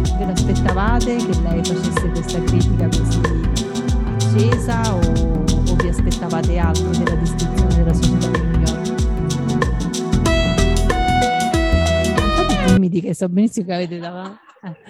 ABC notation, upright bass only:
X:1
M:4/4
L:1/16
Q:"Swing 16ths" 1/4=94
K:Em
V:1 name="Upright bass" clef=bass
z2 E,,,3 E,,, z3 E,,3 E,,,3 A,,,- | A,,,2 A,,,3 A,,, z3 A,,3 A,,,3 E,,,- | E,,,2 E,,,3 E,,, z3 E,,3 E,,,3 B,,,- | B,,,2 B,,,3 B,,, z3 F,,,3 B,,, z2 E,,,- |
E,,,2 E,,,3 E,,, z3 E,,3 E,,,3 A,,, |]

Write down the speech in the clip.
Ve l'aspettavate che lei facesse questa critica così accesa o, o vi aspettavate altro della descrizione della società di New York? Non fate timidi che so benissimo che avete davanti.